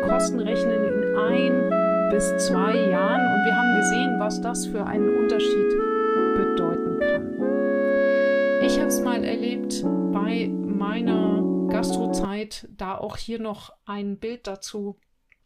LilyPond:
<<
  \new Staff \with { instrumentName = "Clarinet" } { \time 6/8 \key a \major \tempo 4. = 49 e''8 cis''8 b'8 cis''8 e''8 cis''8 | a'16 cis''16 d''16 fis''4. r8. | gis'4 a'4. d''8 | cis''2~ cis''8 r8 |
r2. | }
  \new Staff \with { instrumentName = "Tine electric piano" } { \time 6/8 \key a \major << { r2. | r2. | r2. | r2. |
r2 r16 <cis'' a''>16 <a' fis''>16 <e' cis''>16 | } \\ { <fis gis a cis' e' gis'>4 r8 <fis gis a cis' e' gis'>4 r8 | <fis b cis' d' a'>4 r8 <fis b d' e' gis'>4 r8 | <a b cis' e' gis'>4 r8 <a b cis' e' fis'>4 r8 | <gis b cis' eis' gis'>4 r8 <gis b cis' eis' b'>4 r8 |
<fis cis' d' e' a'>4 r8 <fis cis' d' e' fis'>4 r8 | } >> }
>>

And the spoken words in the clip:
Kosten rechnen in ein bis zwei Jahren. Und wir haben gesehen, was das für einen Unterschied bedeuten kann. Ich habe es mal erlebt bei meiner Gastrozeit, da auch hier noch ein Bild dazu.